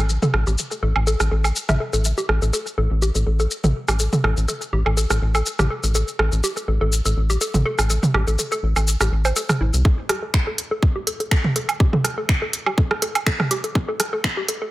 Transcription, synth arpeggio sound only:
0.23 A4
0.47 G4
0.71 A4
0.83 A4
1.07 A4
1.31 A4
1.45 A4
1.69 E5
1.80 A4
1.93 A4
2.18 G4
2.29 A4
2.42 A4
2.53 A4
2.78 A4
3.02 G4
3.15 A4
3.27 A4
3.40 A4
3.64 A4
3.88 G4
4.00 A4
4.13 A4
4.24 A4
4.48 A4
4.73 G4
4.86 A4
4.97 A4
5.10 A4
5.35 A4
5.59 G4
5.70 A4
5.84 A4
5.95 A4
6.19 A4
6.44 G4
6.57 A4
6.68 A4
6.81 A4
7.05 A4
7.30 G4
7.41 A4
7.54 A4
7.66 A4
7.90 A4
8.14 G4
8.27 A4
8.39 A4
8.52 A4
8.76 A4
9.01 G4
9.25 C5
9.36 A4
9.61 E4
9.85 A4
10.09 G4
10.22 A4
10.34 A4
10.47 A4
10.71 A4
10.96 G4
11.07 A4
11.20 A4
11.31 A4
11.56 A4
11.80 G4
11.93 A4
12.05 A4
12.18 A4
12.42 A4
12.66 G4
12.78 A4
12.91 A4
13.02 A4
13.27 A4
13.51 G4
13.64 A4
13.75 A4
13.88 A4
14.13 A4
14.37 G4
14.49 A4
14.62 A4

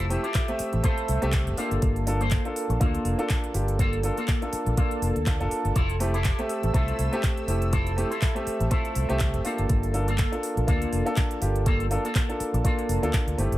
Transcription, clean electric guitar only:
0.23 E4 F4 G4
0.73 muted clean electric guitar stroke
0.84 E4 F4 C5
1.57 A#3 F4 A4
2.20 A#3 F4 C5
2.69 muted clean electric guitar stroke
2.81 A#3 F4 A4
3.79 A#3 F4 A4
4.17 A#3 F4 A4
4.67 muted clean electric guitar stroke
4.77 A#3 F4 A4
5.75 E4 F4 A4
6.14 E4 F4 G4
6.63 muted clean electric guitar stroke
6.74 E4 F4 A4
7.73 E4 F4 A4
8.11 E4 F4 A4
8.60 muted clean electric guitar stroke
8.71 E4 F4 A4
9.45 A#3 F4 A4
10.08 A#3 F4 A4
10.57 muted clean electric guitar stroke
10.68 A#3 F4 A4
11.66 A#3 F4 A4
12.04 A#3 F4 A4
12.54 muted clean electric guitar stroke
12.65 A#3 F4 A4

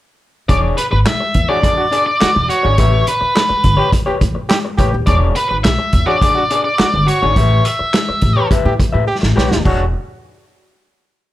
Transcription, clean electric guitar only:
0.49 D4 G#4 C#5
0.92 muted clean electric guitar stroke
1.06 muted clean electric guitar stroke
1.20 muted clean electric guitar stroke
1.49 D4 G#4 C#5
1.62 D4 G#4 D5
1.77 muted clean electric guitar stroke
1.91 D4 G#4 D5
2.06 muted clean electric guitar stroke
2.20 muted clean electric guitar stroke
2.35 muted clean electric guitar stroke
2.63 D4 G#4 C#5
2.78 G4 B4 E5
3.21 muted clean electric guitar stroke
3.35 muted clean electric guitar stroke
3.49 muted clean electric guitar stroke
3.77 G4 B4 C#5
3.92 muted clean electric guitar stroke
4.06 G4 B4 C#5
4.21 muted clean electric guitar stroke
4.35 muted clean electric guitar stroke
4.50 muted clean electric guitar stroke
4.65 muted clean electric guitar stroke
4.78 G4 B4 C#5
4.93 muted clean electric guitar stroke
5.08 D4 G#4 C#5
5.50 muted clean electric guitar stroke
5.65 muted clean electric guitar stroke
5.79 muted clean electric guitar stroke
6.07 D4 G#4 C#5
6.22 D4 G#4 D5
6.36 muted clean electric guitar stroke
6.51 D4 G#4 D5
6.65 muted clean electric guitar stroke
6.81 muted clean electric guitar stroke
6.94 muted clean electric guitar stroke
7.22 D4 G#4 C#5
7.36 G4 B4 E5
7.79 muted clean electric guitar stroke
7.94 muted clean electric guitar stroke
8.09 muted clean electric guitar stroke
8.37 G4 B4 C#5
8.51 G4 B4 E5
8.79 muted clean electric guitar stroke
8.92 G4 B4 E5
9.07 muted clean electric guitar stroke
9.22 muted clean electric guitar stroke
9.36 G4 B4 C#5
9.51 muted clean electric guitar stroke
9.65 D4 G#4 C#5

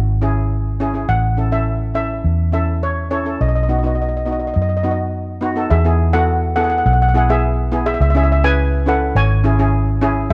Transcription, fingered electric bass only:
Already playing: G#1
1.09 A1
2.24 E2
3.41 B1
4.56 F#2
5.71 E2
6.86 B1
8.00 C#2
9.15 G#1

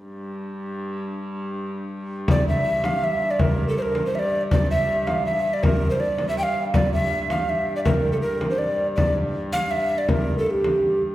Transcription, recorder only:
2.31 D5
2.49 E5
2.85 F5
3.04 E5
3.31 D5
3.40 A#4
3.68 A4
3.78 C5
3.82 A#4
4.06 C5
4.15 D5 E5
4.52 D5
4.71 E5
5.07 F5
5.26 E5
5.54 D5
5.63 A#4
5.90 C5
6.00 D5
6.29 E5
6.38 G5
6.43 F5
6.74 D5
6.94 E5
7.31 F5
7.49 E5
7.76 D5
7.85 A#4
8.12 A4
8.22 A#4
8.50 C5
8.58 D5
8.96 D5
9.53 F5
9.71 E5
9.98 D5
10.10 A#4
10.38 A4
10.47 G4 A4

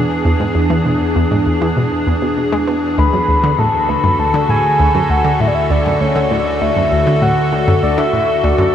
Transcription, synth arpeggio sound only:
0.25 E2
0.40 G#2
0.55 E2
0.70 E3
0.86 B2
1.16 E2
1.31 G#2
1.47 E2
1.62 E3
1.77 B2
2.07 E2
2.22 B2
2.37 B2
2.52 G#3
2.67 B3
2.98 D2
3.13 F#2
3.28 D2
3.44 D3
3.59 A2
3.89 D2
4.04 F#2
4.19 D2
4.34 D3
4.49 A2
4.80 D2
4.95 F#2
5.10 D2
5.25 D3
5.40 A2
5.70 D2
5.86 F#2
6.01 D2
6.16 D3
6.31 A2
6.61 D2
6.76 F#2
6.92 D2
7.07 D3
7.22 A2
7.53 D2
7.68 F#2
7.83 D2
7.98 D3
8.13 A2
8.44 D2
8.58 F#2

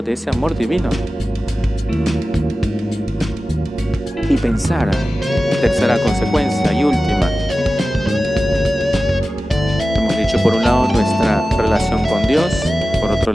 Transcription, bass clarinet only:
4.93 C3
5.22 C#3
5.81 C#3
6.08 F#3
6.37 F#3
7.22 D#3
7.53 C#3
7.81 C3
8.10 C#3
9.52 D3
9.80 E3
10.36 E3
10.64 A3
10.93 A3
11.79 F#3
12.07 E3
12.35 D3
12.64 E3

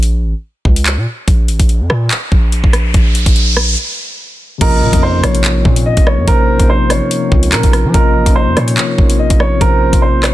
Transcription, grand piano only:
4.61 A#4
5.03 C5
5.24 C#5
5.86 D#5
6.07 C#5
6.27 A#4
6.69 C5
6.91 C#5
7.52 A#4
7.94 A#4
8.36 C5
8.57 C#5
9.19 D#5
9.40 C#5
9.61 A#4
10.02 C5
10.24 C#5

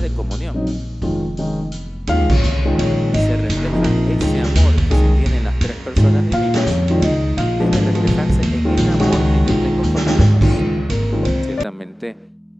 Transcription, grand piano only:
0.54 C#3 F#3 C4 D#4
1.03 D#3 G#3 C#4 F4
1.39 D#3 G#3 C#4 D#4
2.08 D#3 G#3 C#4 F4 F5
2.30 C#4 C#5
2.65 D#3 G#3 C#4 F4
2.78 C#4 C#5
3.14 D#4 D#5
3.72 C3 F3 A#3 D#4
4.21 D#3 G#3 C#4 F4
4.91 D#3 G#3 C#4 G#4
5.97 D#3 G#3 C#4 F4
6.33 F4 F5
6.55 C#4 C#5
6.90 D#3 G#3 C#4 F4
6.97 D5
7.03 D#4 D#5
7.37 F4 F5
7.60 F3 G#3 B3 D4
7.95 F3 G#3 B3 F4
8.65 D#3 G#3 C#4 F4
9.00 D#3 G#3 C#4 F#4
9.48 D#3 G#3 C#4 F4
10.06 D#3 G#3 C#4 F4
10.42 A#2 D#3 G#3 C#4 F4
10.55 D#3 G#3 C#4 F4
10.90 A#3 A#4
11.12 D#3 G#3 C#4 F4
11.23 C4 C5
11.57 D5

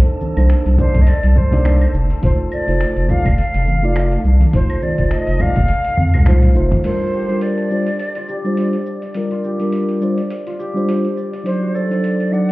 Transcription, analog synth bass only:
0.37 C2
0.66 C2
0.95 C2
1.23 C2
1.94 F1
2.23 F1
2.68 F1
2.97 F1
3.25 F1
3.55 F1
4.25 C2
4.54 F1
4.99 F1
5.28 F1
5.56 F1
5.98 F2
6.14 C2
6.56 F1

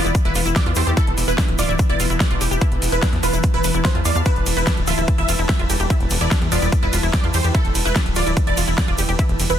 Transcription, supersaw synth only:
Already playing: D5
0.25 B4
0.56 D5
0.77 C5
0.97 A4
1.28 B4
1.59 D5
1.90 D5
2.20 D5
2.92 B4
3.23 B4
3.54 B4
3.85 C5
4.05 D5
4.26 B4
4.57 B4
4.87 E5
5.18 E5
5.49 E5
6.21 D5
6.52 D5
6.83 B4
7.13 D5
7.34 C5
7.55 A4
7.85 B4
8.16 D5
8.47 D5
8.78 D5
9.50 B4

